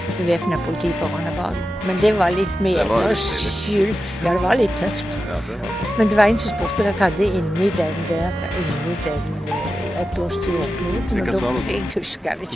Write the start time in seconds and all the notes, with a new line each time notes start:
Already playing: A#4
0.07 G#2 A#2 F3 G#3 D4, snare, closed hi-hat
0.38 F4, snare, closed hi-hat
0.55 A#2 G#3 A#3 C4 D4 F4, kick, snare, closed hi-hat
0.73 D4
0.85 A#2 F3 G#3 D4, kick, snare, closed hi-hat
0.89 D4
1.02 G2 A#2 F3 G#3 D4, snare, closed hi-hat
1.33 kick, snare, closed hi-hat
1.51 F2 C#4, kick, snare, closed hi-hat
1.81 A#2 F3 G#3 D4, muted fingered electric bass stroke, snare, closed hi-hat
1.98 D2 A#2 F3 G#3 D4 F4, snare, closed hi-hat
2.28 G3 A#3 C#4 D#4 F4, snare, closed hi-hat
2.33 D#4
2.46 D#2, kick, snare, closed hi-hat
2.77 D#3 A#3 C#4 G4, kick, snare, closed hi-hat
2.94 C#2 D#3 A#3 C#4 F4 G4, snare, closed hi-hat
3.13 G4
3.25 A#4, kick, snare, closed hi-hat
3.42 D#2 G3 A#3 C#4 D#4 F4, kick, snare, closed hi-hat
3.73 D#3 A#3 C#4 G4, snare, closed hi-hat
3.90 C2 D#3 A#3 C#4 G4, snare, closed hi-hat
4.21 snare, closed hi-hat
4.25 F4
4.37 A#1 G#3 A#3 C4 D4 F4, kick, snare, closed hi-hat
4.42 C4
4.58 D4
4.68 A#2 F3 G#3 D4, kick, snare, closed hi-hat
4.73 D4
4.86 G#1 A#2 F3 G#3 D4, snare, closed hi-hat
5.15 G#3 A#3 C4 D4 F4, kick, snare, closed hi-hat
5.33 A#1, kick, snare, closed hi-hat
5.64 A#2 F3 G#3 D4, snare, closed hi-hat
5.69 A#4
5.81 C2 A#2 F3 G#3 D4 C#5, snare, closed hi-hat
6.11 snare, closed hi-hat
6.28 D2 G#3 A#3 C4 D4 F4, kick, snare, closed hi-hat
6.48 F5
6.59 A#2 F3 G#3 D4, kick, snare, closed hi-hat
6.65 C#5
6.77 F2 A#2 F3 G#3 D4, snare, closed hi-hat
6.81 G#4
6.97 A#4
7.07 G#3 A#3 C4 D4 G#4, muted fingered electric bass stroke, kick, snare, closed hi-hat
7.25 G#2, kick, snare, closed hi-hat
7.55 A#2 F3 G#3 D4, snare, closed hi-hat
7.73 G2 A#2 F3 G#3 C#4 D4, snare, closed hi-hat
8.03 G#3 A#3 C4 D4 F4, snare, closed hi-hat
8.20 F2, kick, snare, closed hi-hat
8.51 A#2 F3 G#3 D4, kick, snare, closed hi-hat
8.68 A#2 F3 G#3 A#3 D4, snare, closed hi-hat
8.86 A#3
8.98 G#3 A#3 C4 D4 F4, muted fingered electric bass stroke, kick, snare, closed hi-hat
9.16 G#2, kick, snare, closed hi-hat
9.46 A#2 F3 G#3 D4, snare, closed hi-hat
9.51 A#5
9.64 F#2 A#2 F3 G#3 D4 F5, snare, closed hi-hat
9.82 D5
9.94 F5, snare, closed hi-hat
10.12 F2 D5, kick, snare, closed hi-hat
10.30 G4
10.43 F2 D#3 A3 C4, kick, snare, closed hi-hat
10.48 F4
10.60 A1 F2 D#3 A3 C4 G4, snare, closed hi-hat
10.78 F4
10.90 G3 A3 C4 D#4 F4, kick, snare, closed hi-hat
10.94 C4
11.08 A#1 C4, kick, snare, closed hi-hat
11.38 F2 D#3 A3 C4, snare, closed hi-hat
11.55 C2 F2 D#3 A3 C4, snare, closed hi-hat
11.87 closed hi-hat